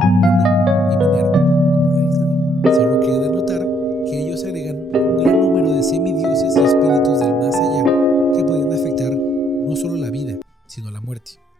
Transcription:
\new Staff \with { instrumentName = "Tine electric piano" } { \time 4/4 \key cis \mixolydian \tempo 4 = 92 << { \tuplet 3/2 { gis''8 eis''8 dis''8 } cis''8 b'8 d''8 r4. | \key des \lydian r1 | r4. fes''8 aes''8 fis''8 aes''8 a''8 | r1 | } \\ { <gis, fis b>2 <cis eis b>2 | <c' g' aes' bes' ees''>2.~ <c' g' aes' bes' ees''>8 <c' g' aes' bes' ees''>8 | <des' fes' ges' aes' a' fes''>2 <cis' fis' a' b' d'' dis''>2 | <des' f' aes' c'' ees''>1 | } >> }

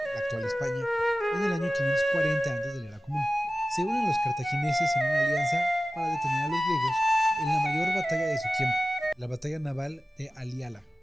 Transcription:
\new Staff \with { instrumentName = "Flute" } { \time 4/4 \key cis \dorian \tempo 4 = 79 cis''8 b'8 ais'8 gis'8 cis''4. r8 | \key a \lydian gis''8 a''8 gis''8. fis''16 f''8 dis''8 f''8. gis''16 | a''8 b''8 a''8. gis''16 fis''8 e''8 fis''8. dis''16 | }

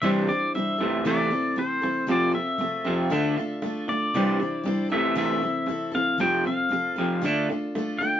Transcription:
<<
  \new Staff \with { instrumentName = "Pedal steel guitar" } { \time 4/4 \key c \major \tempo 4 = 117 e''8 d''8 e''4 d''4 c''4 | d''8 e''2. d''8~ | d''4. e''8 e''4. f''8 | g''8 f''2 r4 g''8 | }
  \new Staff \with { instrumentName = "Steel-string acoustic guitar" } { \time 4/4 \key c \major <c e g d' e' c''>8 <g d' e' c''>8 <g d' e' c''>8 <a c' e' a'>8 <c e a c' e' a'>8 <a c' e' a'>8 <a c' e' a'>8 <a c' e' a'>8 | <f a c' f' a'>8 <c' f' a'>8 <a c' f' a'>8 <c' f' a'>8 <d a d' f' a'>8 <d' f' a'>8 <a d' f' a'>8 <d' f' a'>8 | <c e g d' e' c''>8 <g d' e' c''>8 <g d' e' c''>8 <a c' e' a'>8 <c e a c' e' a'>8 <a c' e' a'>8 <a c' e' a'>8 <a c' e' a'>8 | <f a c' f' a'>8 <c' f' a'>8 <a c' f' a'>8 <c' f' a'>8 <d a d' f' a'>8 <d' f' a'>8 <a d' f' a'>8 <d' f' a'>8 | }
  \new Staff \with { instrumentName = "Clean electric guitar" } { \clef bass \time 4/4 \key c \major <c e g>8 <c e>8 <c e>8 <c e a>8 <c e a>8 <c e>8 <c e>8 <c e>8 | <f, c f>8 <f, c>8 <f, c>8 <f, c f>8 <d a d'>8 <d a>8 <d a>8 <d a>8 | <c e g>8 <c e>8 <c e>8 <c e a>8 <c e a>8 <c e>8 <c e>8 <c e>8 | <f, c f>8 <f, c>8 <f, c>8 <f, c f>8 <d a d'>8 <d a>8 <d a>8 <d a>8 | }
>>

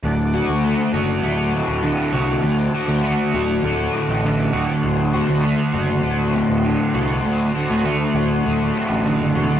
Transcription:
<<
  \new Staff \with { instrumentName = "Transistor combo organ" } { \time 4/4 \key d \mixolydian \tempo 4 = 100 << { d'''1~ | d'''1 | c'''1~ | c'''1 | } \\ { <a' fis''>1~ | <a' fis''>1~ | <a' fis''>1~ | <a' fis''>1 | } >> }
  \new Staff \with { instrumentName = "Overdriven electric guitar" } { \time 4/4 \key d \mixolydian d,8 fis'8 a8 fis'8 a8 a,8 d8 fis'8 | d,8 fis'8 a8 fis'8 a8 a,8 d8 fis'8 | d,8 fis'8 a8 fis'8 a8 a,8 d8 fis'8 | d,8 fis'8 a8 fis'8 a8 a,8 d8 fis'8 | }
  \new Staff \with { instrumentName = "Picked electric bass" } { \clef bass \time 4/4 \key d \mixolydian d,,8. d,8 r16 fis,,8 d,,8. d,,8 r16 c,8 | d,8 r16 d,8 r16 d,,8 d,,8 r16 a,,8. d,,16 r16 | d,,8. d,8 r16 fis,,8 d,,8. d,,8 r16 c,8 | d,8 r16 d,8 r16 d,,8 d,,8 r16 a,,8 fis,,16 e,,16 d,,16 | }
>>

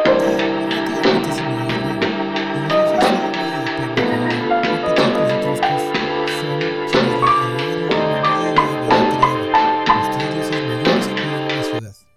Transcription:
<<
  \new Staff \with { instrumentName = "Upright piano" } { \time 12/8 \key g \dorian \tempo 4. = 61 c''2. r4 ees''8 <fis'' g''>4.~ | <fis'' g''>8. f''8 ees''8 ees''8. g''2 r8 <des''' d'''>4 | r8 d'''8 c'''8 a''8 c'''8 a''8 <a'' c'''>8 r2 r8 | }
  \new Staff \with { instrumentName = "Upright piano" } { \time 12/8 \key g \dorian <e bes d'>4. r1 r8 | <f a b>1. | <g a ees'>4. <g a ees'>8 r1 | }
  \new Staff \with { instrumentName = "Tonewheel organ" } { \time 12/8 \key g \dorian <d e' g' bes'>1. | <ees' f' b' bes''>8 <d f' a' b'>1~ <d f' a' b'>4. | <ees' g' a' c''>1. | }
  \new Staff \with { instrumentName = "Upright bass" } { \clef bass \time 12/8 \key g \dorian c,4. c,4 c,8 g,4 c,8 g,8 r4 | g,,4. g,,4 g,,8 d,4 g,,8 d,8 r4 | f,,4. f,,4 f,,8 c,4 f,,8 c,8 r4 | }
  \new DrumStaff \with { instrumentName = "Drums" } \drummode { \time 12/8 <bd cymr>8 cymr8 cymr8 <cymr sn>8 cymr8 <bd cymr>8 <bd cymr>8 cymr8 cymr8 <cymr sn>8 cymr8 cymr8 | <bd cymr>8 cymr8 <bd cymr>8 <cymr sn>8 cymr8 cymr8 <bd cymr>8 cymr8 cymr8 <cymr sn>8 cymr8 cymr8 | <bd cymr>8 cymr8 <bd cymr>8 <cymr sn>8 cymr8 <cymr sn>8 <bd cymr>8 cymr8 cymr8 <cymr sn>8 cymr8 cymr8 | }
>>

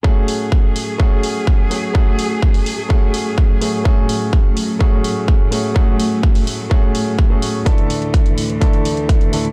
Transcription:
<<
  \new Staff \with { instrumentName = "Grand piano" } { \time 4/4 \key fis \minor \tempo 4 = 126 <a cis' fis' gis'>2 <a cis' fis' gis'>4. <a cis' fis' gis'>8 | <a cis' fis' gis'>2 <a cis' fis' gis'>4. <a cis' fis' gis'>8 | <a cis' fis' gis'>2 <a cis' fis' gis'>4. <a cis' fis' gis'>8 | <a cis' fis' gis'>2 <a cis' fis' gis'>4~ <a cis' fis' gis'>16 <a cis' fis' gis'>8. |
<d a d' e' a'>2 <d a d' e' a'>4. <d a d' e' a'>8 | }
  \new Staff \with { instrumentName = "String section" } { \clef bass \time 4/4 \key fis \minor << { gis'1~ | gis'1 | a1~ | a1 |
e1 | } \\ { <a, fis>1~ | <a, fis>1~ | <a, fis>1~ | <a, fis>1 |
d,1 | } >> }
  \new DrumStaff \with { instrumentName = "Drums" } \drummode { \time 4/4 bd8 hho8 bd8 hho8 bd8 hho8 bd8 hho8 | bd8 hho8 bd16 hho16 hho8 bd8 hho8 bd8 hho8 | bd8 hho8 bd8 hho8 bd8 hho8 bd8 hho8 | bd8 hho8 bd16 hho16 hho8 bd8 hho8 bd8 hho8 |
<hh bd>16 hh16 hho16 hh16 <hh bd>16 hh16 hho16 hh16 <hh bd>16 hh16 hho16 hh16 <hh bd>16 hh16 hho16 hh16 | }
>>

